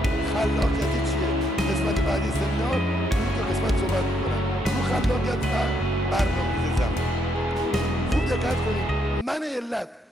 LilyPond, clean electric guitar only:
\new Staff \with { instrumentName = "Clean electric guitar" } { \time 4/4 \key e \major \tempo 4 = 78 b'2 dis''8 e''4 dis''8 | cis''2 b'4 b'4 | b'2 dis''8 e''4 dis''8 | }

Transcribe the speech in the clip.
خلاقیت چیه؟ قسمت بعدی سمینار روی این دو قسمت صحبت می‌کنن. رو خلاقیت و برنامه ریز زمان. خوب دقت کنید. من علت